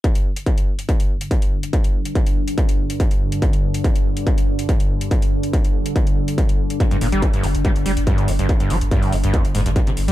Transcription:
<<
  \new Staff \with { instrumentName = "Ambient pad" } { \clef bass \time 4/4 \key c \minor \tempo 4 = 142 <g, d>1~ | <g, d>1~ | <g, d>1~ | <g, d>1~ |
<g, d>1~ | <g, d>1 | }
  \new Staff \with { instrumentName = "Acid bass" } { \clef bass \time 4/4 \key c \minor r1 | r1 | r1 | r1 |
g,16 g,16 bes,16 g16 d16 g,16 f,16 r16 g16 r16 g16 r16 g,8 f,16 g,16 | r16 g,16 g16 r16 g,8 f,16 g,16 f,16 r16 aes,16 g,16 g,16 c16 r16 g16 | }
  \new Staff \with { instrumentName = "Sub bass" } { \clef bass \time 4/4 \key c \minor r1 | r1 | r1 | r1 |
r16 g,,16 g,,16 g,,16 r16 g,,16 g,,16 g,,16 r16 g,,16 g,,16 g,,16 r16 g,,16 g,,16 g,,16 | r16 g,,16 g,,16 g,,16 r16 g,,16 g,,16 g,,16 r16 g,,16 g,,16 g,,16 r16 g,,16 g,,16 g,,16 | }
  \new DrumStaff \with { instrumentName = "Drums" } \drummode { \time 4/4 <hh bd>16 hh8 hh16 <hh bd>16 hh8 hh16 <hh bd>16 hh8 hh16 <hh bd>16 hh8 hh16 | <hh bd>16 hh8 hh16 <hh bd>16 hh8 hh16 <hh bd>16 hh8 hh16 <hh bd>16 hh8 hh16 | <hh bd>16 hh8 hh16 <hh bd>16 hh8 hh16 <hh bd>16 hh8 hh16 <hh bd>16 hh8 hh16 | <hh bd>16 hh8 hh16 <hh bd>16 hh8 hh16 <hh bd>16 hh8 hh16 <hh bd>16 hh8 hh16 |
<hh bd>16 hh16 hho16 hh16 <hh bd>16 hh16 hho16 hh16 <hh bd>16 hh16 hho16 hh16 <hh bd>16 hh16 hho16 hh16 | <hh bd>16 hh16 hho16 hh16 <hh bd>16 hho16 hho16 hh16 <hh bd>16 hh16 hho16 hh16 <hh bd>16 hh16 hho16 hh16 | }
>>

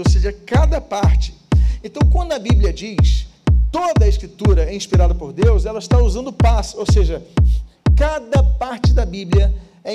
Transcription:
\new DrumStaff \with { instrumentName = "Drums" } \drummode { \time 4/4 \tempo 4 = 123 bd4 bd4 bd4 bd4 | bd4 bd4 bd4 bd4 | bd4 bd4 bd4 bd4 | bd4 bd4 bd4 bd4 |
bd4 bd4 bd4 bd4 | }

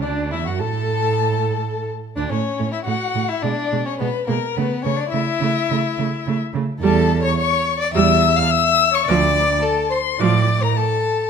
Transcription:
<<
  \new Staff \with { instrumentName = "Violin" } { \time 4/4 \key a \mixolydian \tempo 4 = 106 d''8 e''16 fis''16 a''2~ a''16 r8 d''16 | cis''8. e''16 fis''8. e''16 d''8. cis''16 b'8 bes'8 | b'8 cis''16 d''16 e''2~ e''16 r8. | \key d \minor a''8. cis'''16 cis'''8. d'''16 e'''8. f'''16 e'''8. cis'''16 |
d'''4 a''8 c'''8 d'''8. bes''16 a''4 | }
  \new Staff \with { instrumentName = "Violin" } { \time 4/4 \key a \mixolydian d'8 e'16 fis'16 a'2~ a'16 r8 d'16 | cis'8. e'16 fis'8. e'16 d'8. cis'16 b8 bes8 | b8 cis'16 d'16 e'2~ e'16 r8. | \key d \minor a'8. cis''16 cis''8. d''16 e''8. f''16 e''8. cis''16 |
d''4 a'8 c''8 d''8. bes'16 a'4 | }
  \new Staff \with { instrumentName = "Viola" } { \time 4/4 \key a \mixolydian d'8 e'16 fis'16 a'2~ a'16 r8 d'16 | a8 a8 a8 a8 gis8 gis8 gis8 gis8 | a8 a8 a8 a8 a8 a8 a8 a8 | \key d \minor g8 r4. g8 r4. |
f8 r4. f8 r4. | }
  \new Staff \with { instrumentName = "Cello" } { \clef bass \time 4/4 \key a \mixolydian d,8 e,16 fis,16 a,2~ a,16 r8 d,16 | a,8 a,8 a,8 a,8 b,8 b,8 b,8 b,8 | cis8 cis8 cis8 cis8 cis8 cis8 cis8 cis8 | \key d \minor e,4 r4 e,4 r4 |
d,4 r4 a,4 r4 | }
>>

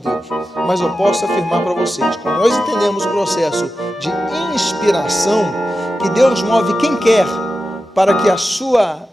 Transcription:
<<
  \new Staff \with { instrumentName = "Flute" } { \time 2/4 \key ees \minor \tempo 4 = 120 ges''8 ces'''8 bes''8. aes''16~ | aes''4. r8 | bes''8 des'''8 ces'''4 | bes''4 r4 |
ges''8 ces'''8 bes''8. aes''16~ | aes''4. r8 | bes''8 ees'''8 d'''4 | ees'''4 r4 |
ees'''8 r4. | }
  \new Staff \with { instrumentName = "Oboe" } { \time 2/4 \key ees \minor ees''8 ees''8 ees''8 ees''8 | d''8 d''8 d''8 d''8 | ees''8 ees''8 ees''8 ees''8 | ees''8 ees''8 f''8 d''8 |
bes'8 bes'8 bes'8 bes'8 | bes'8 bes'8 bes'8 bes'8 | bes'4 bes'4 | bes'4. r8 |
bes'8 r4. | }
  \new Staff \with { instrumentName = "Clarinet" } { \time 2/4 \key ees \minor ges'8 ges'8 ges'8 ges'8 | f'8 f'8 f'8 f'8 | ees'8 ees'8 ees'8 ees'8 | ees'8 ees'8 f'8 f'8 |
ees'8 ees'8 ees'8 ees'8 | d'8 d'8 d'8 d'8 | bes4 bes4 | bes4. r8 |
bes8 r4. | }
  \new Staff \with { instrumentName = "French horn" } { \clef bass \time 2/4 \key ees \minor bes8 bes8 bes8 bes8 | bes8 bes8 bes8 bes8 | bes8 bes8 aes8 aes8 | ges8 ges8 f8 f8 |
ges8 ges8 ges8 ges8 | f8 f8 f8 f8 | ges4 f4 | ges4. r8 |
ges8 r4. | }
  \new Staff \with { instrumentName = "Bassoon" } { \clef bass \time 2/4 \key ees \minor ees,8 ees,8 ees,8 ees,8 | f,8 f,8 f,8 f,8 | ges,8 ges,8 aes,8 aes,8 | bes,8 bes,8 bes,8 bes,8 |
ees,4 ees,4 | f,4 f,4 | ees,4 bes,4 | ees,4. r8 |
ees,8 r4. | }
>>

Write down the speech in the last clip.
Deus. Mas eu posso afirmar para vocês, quando nós entendemos o processo de inspiração, que Deus move quem quer para que a sua